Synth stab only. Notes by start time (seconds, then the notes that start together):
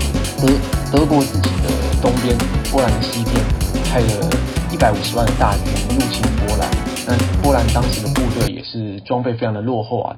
0.73 A3 C#4 E4 F#4
0.96 A3 C#4 E4 F#4
2.17 A3 C#4 E4 F#4
2.54 A3 C#4 E4 A4
2.78 A3 C#4 E4 F#4
2.88 F#3 B3 D4 F#4
4.56 F#3 B3 D4 F#4
4.80 F#3 B3 D4 F#4
6.00 F#3 B3 D4 F#4
6.37 F#3 B3 D4 A4
6.62 F#3 B3 D4 F#4
6.72 A3 C#4 E4 F#4
8.41 A3 C#4 E4 F#4